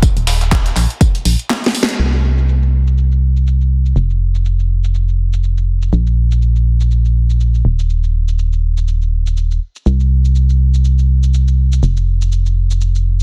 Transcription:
0.00 0.11 D#1 medium
0.00 kick loud
0.00 closed hi-hat medium
0.00 tambourine medium
0.17 0.72 D#1 medium
0.17 closed hi-hat soft
0.27 snare loud
0.27 open hi-hat loud
0.27 tambourine medium
0.41 snare soft
0.41 closed hi-hat soft
0.52 kick loud
0.52 snare loud
0.52 clap loud
0.52 closed hi-hat medium
0.52 tambourine medium
0.66 snare soft
0.66 closed hi-hat medium
0.76 0.87 A#1 medium
0.76 clap soft
0.76 open hi-hat loud
0.76 tambourine medium
0.90 closed hi-hat soft
1.01 kick loud
1.01 closed hi-hat medium
1.01 tambourine medium
1.15 closed hi-hat soft
1.25 1.36 A#1 medium
1.25 open hi-hat loud
1.39 closed hi-hat soft
1.50 snare medium
1.50 snare loud
1.50 clap loud
1.50 closed hi-hat medium
1.50 tambourine medium
1.64 snare medium
1.64 closed hi-hat soft
1.75 open hi-hat loud
1.75 tambourine medium
1.83 snare loud
1.89 closed hi-hat medium
1.89 closed hi-hat soft
1.99 3.94 C2 medium
1.99 shaker soft
2.13 shaker soft
2.38 shaker medium
2.48 shaker medium
2.63 shaker soft
2.87 shaker medium
2.98 shaker soft
3.12 shaker soft
3.36 shaker medium
3.47 shaker medium
3.61 shaker soft
3.86 shaker medium
3.96 5.91 F1 medium
3.96 shaker soft
4.10 shaker soft
4.35 shaker medium
4.45 shaker medium
4.59 shaker soft
4.84 shaker medium
4.94 shaker soft
5.08 shaker soft
5.33 shaker medium
5.43 shaker medium
5.58 shaker soft
5.82 shaker medium
5.93 7.63 A#1 medium
5.93 shaker soft
6.07 shaker soft
6.31 shaker medium
6.42 shaker soft
6.56 shaker soft
6.80 shaker medium
6.91 shaker soft
7.05 shaker soft
7.30 shaker medium
7.40 shaker medium
7.54 shaker soft
7.65 9.59 D#1 medium
7.79 shaker medium
7.90 shaker soft
8.04 shaker soft
8.28 shaker medium
8.39 shaker medium
8.53 shaker soft
8.77 shaker medium
8.88 shaker soft
9.02 shaker soft
9.26 shaker medium
9.37 shaker medium
9.51 shaker soft
9.76 shaker medium
9.86 11.81 C2 medium
9.86 shaker medium
10.00 shaker soft
10.25 shaker medium
10.35 shaker medium
10.49 shaker soft
10.74 shaker medium
10.85 shaker soft
10.99 shaker soft
11.23 shaker medium
11.34 shaker medium
11.48 shaker soft
11.72 shaker medium
11.83 13.23 F1 medium
11.83 shaker medium
11.97 shaker soft
12.22 shaker medium
12.32 shaker medium
12.46 shaker soft
12.71 shaker medium
12.81 shaker medium
12.95 shaker soft

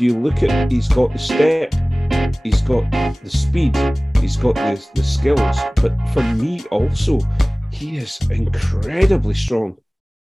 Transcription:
0.09 closed hi-hat medium
0.30 0.48 F1 medium
0.48 1.27 G#1 medium
0.48 0.61 C4 medium
0.48 0.61 F4 medium
0.48 0.62 G#4 medium
0.48 closed hi-hat medium
0.70 closed hi-hat soft
0.90 kick loud
0.90 cross-stick loud
0.90 closed hi-hat loud
1.29 1.42 C4 medium
1.29 1.42 F4 medium
1.29 1.43 G#4 medium
1.29 closed hi-hat medium
1.51 closed hi-hat soft
1.72 2.09 F1 loud
1.72 closed hi-hat medium
2.11 2.31 F1 medium
2.11 2.23 C4 medium
2.11 2.24 F4 medium
2.11 2.24 G#4 medium
2.11 closed hi-hat medium
2.33 closed hi-hat medium
2.52 3.10 G#1 medium
2.52 kick loud
2.52 cross-stick loud
2.52 closed hi-hat medium
2.93 3.05 C4 medium
2.93 3.05 F4 medium
2.93 3.06 G#4 medium
2.93 open hi-hat medium
3.14 closed hi-hat medium
3.34 4.11 C#2 loud
3.34 closed hi-hat medium
3.74 3.86 C#4 medium
3.74 3.87 F4 medium
3.74 3.87 G#4 medium
3.74 closed hi-hat medium
3.95 closed hi-hat soft
4.15 4.53 G#1 medium
4.15 kick loud
4.15 cross-stick loud
4.15 closed hi-hat loud
4.56 4.68 C#4 medium
4.56 4.68 F4 medium
4.56 4.68 G#4 loud
4.56 closed hi-hat medium
4.76 closed hi-hat soft
4.96 5.34 C#2 medium
4.96 closed hi-hat medium
5.37 5.56 C2 medium
5.37 5.49 C#4 medium
5.37 5.49 F4 medium
5.37 5.49 G#4 medium
5.37 closed hi-hat medium
5.56 5.67 C#4 soft
5.56 5.67 F4 medium
5.56 5.66 G#4 medium
5.56 closed hi-hat medium
5.77 6.35 A#1 medium
5.77 kick loud
5.77 cross-stick loud
5.77 closed hi-hat medium
6.17 6.29 C#4 medium
6.17 6.30 F4 medium
6.17 6.30 G#4 medium
6.17 open hi-hat medium
6.39 closed hi-hat soft
6.58 closed hi-hat medium
6.79 6.98 F1 medium
6.99 7.77 G#1 medium
6.99 closed hi-hat medium
7.20 closed hi-hat soft
7.40 kick medium
7.40 cross-stick loud
7.40 closed hi-hat loud
7.81 closed hi-hat medium
8.00 closed hi-hat soft
8.21 8.59 F1 medium
8.21 closed hi-hat medium
8.62 8.81 F1 medium
8.62 closed hi-hat medium
8.82 closed hi-hat soft
9.01 9.48 G#1 medium
9.01 kick medium
9.01 cross-stick loud
9.01 closed hi-hat medium
9.43 open hi-hat medium

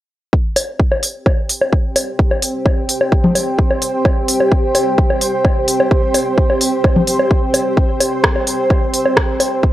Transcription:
0.33 9.72 C4 medium
0.33 kick loud
0.48 9.72 G4 medium
0.56 open hi-hat medium
0.56 low woodblock soft
0.80 kick loud
0.92 low woodblock soft
1.03 9.72 C5 medium
1.03 open hi-hat medium
1.26 kick loud
1.26 low woodblock soft
1.49 open hi-hat medium
1.61 low woodblock soft
1.73 kick loud
1.96 open hi-hat medium
1.96 low woodblock soft
2.19 kick loud
2.31 low woodblock soft
2.42 open hi-hat medium
2.66 kick loud
2.66 low woodblock soft
2.89 open hi-hat medium
3.01 low woodblock soft
3.12 kick loud
3.24 low conga medium
3.35 open hi-hat medium
3.35 low woodblock soft
3.59 kick loud
3.71 low woodblock soft
3.82 open hi-hat medium
4.05 kick loud
4.05 low woodblock soft
4.28 open hi-hat medium
4.40 low woodblock soft
4.52 kick loud
4.75 open hi-hat medium
4.75 low woodblock soft
4.98 kick loud
5.10 low woodblock soft
5.21 open hi-hat medium
5.45 kick loud
5.45 low woodblock soft
5.68 open hi-hat medium
5.80 low woodblock soft
5.91 kick loud
6.14 open hi-hat medium
6.14 low woodblock soft
6.38 kick loud
6.50 low woodblock soft
6.61 open hi-hat medium
6.84 kick loud
6.84 low woodblock soft
6.96 low conga medium
7.07 open hi-hat medium
7.19 low woodblock soft
7.31 kick loud
7.54 open hi-hat medium
7.54 low woodblock soft
7.77 kick loud
8.00 open hi-hat medium
8.00 low woodblock soft
8.24 kick loud
8.24 cross-stick medium
8.36 low woodblock soft
8.47 open hi-hat medium
8.70 kick loud
8.70 low woodblock soft
8.94 open hi-hat medium
9.06 low woodblock soft
9.17 kick loud
9.17 cross-stick medium
9.40 open hi-hat medium
9.40 low woodblock soft
9.63 kick loud

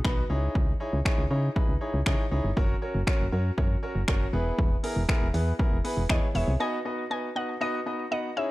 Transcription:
0.04 0.24 B1 loud
0.04 0.22 B3 loud
0.04 0.22 D#4 loud
0.04 0.22 F#4 loud
0.04 0.22 B4 loud
0.04 finger snap loud
0.04 kick loud
0.30 0.49 C#2 medium
0.30 0.70 D#4 medium
0.30 0.70 E4 medium
0.30 0.70 G#4 medium
0.30 0.70 C#5 loud
0.55 0.74 C#2 loud
0.55 kick loud
0.80 0.97 D#4 medium
0.80 0.97 E4 medium
0.80 0.97 G#4 medium
0.80 0.97 C#5 loud
0.93 1.02 C#2 loud
1.05 1.22 D#4 loud
1.05 1.23 E4 loud
1.05 1.23 G#4 loud
1.05 1.23 C#5 loud
1.05 finger snap loud
1.05 kick loud
1.18 1.28 C#2 loud
1.30 1.50 C#3 medium
1.30 1.48 D#4 medium
1.30 1.48 E4 medium
1.30 1.48 G#4 medium
1.30 1.48 C#5 loud
1.56 1.73 D#4 medium
1.56 1.73 E4 medium
1.56 1.73 G#4 medium
1.56 1.73 B4 loud
1.56 kick loud
1.69 1.78 C#2 medium
1.81 1.98 D#4 medium
1.81 1.98 E4 medium
1.81 1.98 G#4 medium
1.81 1.98 C#5 medium
1.94 2.03 C#2 medium
2.06 2.16 C#3 loud
2.06 2.23 D#4 loud
2.06 2.23 E4 loud
2.06 2.23 G#4 loud
2.06 2.23 C#5 loud
2.06 finger snap loud
2.06 kick loud
2.31 2.41 C#2 medium
2.31 2.48 D#4 medium
2.31 2.49 E4 medium
2.31 2.49 G#4 medium
2.31 2.49 C#5 loud
2.44 2.54 G1 medium
2.56 2.76 F#1 loud
2.56 2.74 C#4 loud
2.56 2.74 F#4 loud
2.56 2.74 A#4 loud
2.56 2.74 C#5 loud
2.56 kick loud
2.82 2.99 C#4 medium
2.82 2.99 F#4 medium
2.82 2.99 A#4 medium
2.82 2.99 C#5 loud
2.95 3.04 F#1 loud
3.07 3.24 C#4 loud
3.07 3.24 F#4 loud
3.07 3.24 A#4 loud
3.07 3.24 C#5 loud
3.07 finger snap loud
3.07 kick loud
3.20 3.29 F#1 loud
3.32 3.51 F#2 loud
3.32 3.49 C#4 medium
3.32 3.49 F#4 medium
3.32 3.49 A#4 medium
3.32 3.50 C#5 loud
3.57 3.77 F#2 loud
3.57 3.75 C#4 medium
3.57 3.75 F#4 medium
3.57 3.75 A#4 medium
3.57 3.75 C#5 loud
3.57 kick loud
3.83 4.00 C#4 medium
3.83 4.00 F#4 medium
3.83 4.00 A#4 medium
3.83 4.00 C#5 loud
3.95 4.05 F#1 medium
4.08 4.27 F#1 loud
4.08 4.25 C#4 loud
4.08 4.25 F#4 loud
4.08 4.25 A#4 loud
4.08 4.25 C#5 loud
4.08 finger snap loud
4.08 kick loud
4.33 4.52 E1 loud
4.33 4.73 B3 medium
4.33 4.74 E4 medium
4.33 4.74 G#4 medium
4.33 4.74 B4 loud
4.59 4.77 E1 loud
4.59 kick loud
4.83 5.01 B3 medium
4.83 5.01 E4 medium
4.83 5.01 G#4 medium
4.83 5.01 A#4 loud
4.83 open hi-hat medium
4.96 5.06 E1 loud
5.09 5.26 B3 loud
5.09 5.26 E4 loud
5.09 5.26 G#4 loud
5.09 5.26 A#4 loud
5.09 finger snap loud
5.09 kick loud
5.22 5.31 E1 loud
5.34 5.53 E2 loud
5.34 5.51 B3 medium
5.34 5.51 E4 medium
5.34 5.51 G#4 medium
5.34 5.51 B4 loud
5.34 open hi-hat medium
5.59 5.76 B3 medium
5.59 5.76 E4 medium
5.59 5.76 G#4 medium
5.59 5.76 A#4 medium
5.59 kick loud
5.72 5.81 E1 medium
5.84 6.01 B3 medium
5.84 6.01 E4 medium
5.84 6.02 G#4 medium
5.84 6.02 B4 loud
5.84 open hi-hat medium
5.97 6.07 E1 medium
6.09 6.19 E2 loud
6.09 6.27 B3 loud
6.09 6.27 E4 loud
6.09 6.27 G#4 loud
6.09 6.27 C#5 loud
6.09 6.33 D#5 medium
6.09 finger snap loud
6.09 kick loud
6.35 6.44 E1 medium
6.35 6.52 B3 medium
6.35 6.52 E4 medium
6.35 6.52 G#4 medium
6.35 6.52 C#5 loud
6.35 6.61 E5 medium
6.35 open hi-hat medium
6.48 6.57 C2 medium
6.60 6.77 B3 loud
6.60 6.77 D#4 medium
6.60 6.77 F#4 medium
6.60 6.77 B4 medium
6.60 6.77 D#5 loud
6.60 7.10 G#5 loud
6.85 7.02 B3 medium
6.85 7.02 D#4 medium
6.85 7.02 F#4 medium
6.85 7.02 B4 medium
6.85 7.02 D#5 medium
7.10 7.27 B3 medium
7.10 7.28 D#4 medium
7.10 7.28 F#4 medium
7.10 7.28 B4 medium
7.10 7.28 D#5 medium
7.10 7.34 G#5 medium
7.36 7.53 B3 medium
7.36 7.53 D#4 medium
7.36 7.53 F#4 medium
7.36 7.53 B4 medium
7.36 7.53 D#5 medium
7.36 7.62 F#5 medium
7.61 7.78 B3 loud
7.61 7.78 D#4 medium
7.61 7.78 F#4 medium
7.61 7.78 B4 medium
7.61 7.78 D#5 loud
7.61 8.11 D#5 medium
7.86 8.03 B3 medium
7.86 8.03 D#4 medium
7.86 8.03 F#4 medium
7.86 8.03 B4 medium
7.86 8.03 D#5 medium
8.11 8.28 B3 medium
8.11 8.28 D#4 medium
8.11 8.28 F#4 medium
8.11 8.28 B4 medium
8.11 8.38 D#5 medium
8.11 8.29 F#5 medium
8.36 8.51 C#4 medium
8.36 8.51 D#4 medium
8.36 8.51 E4 medium
8.36 8.51 G#4 medium
8.36 8.51 C#5 medium
8.36 8.51 E5 medium

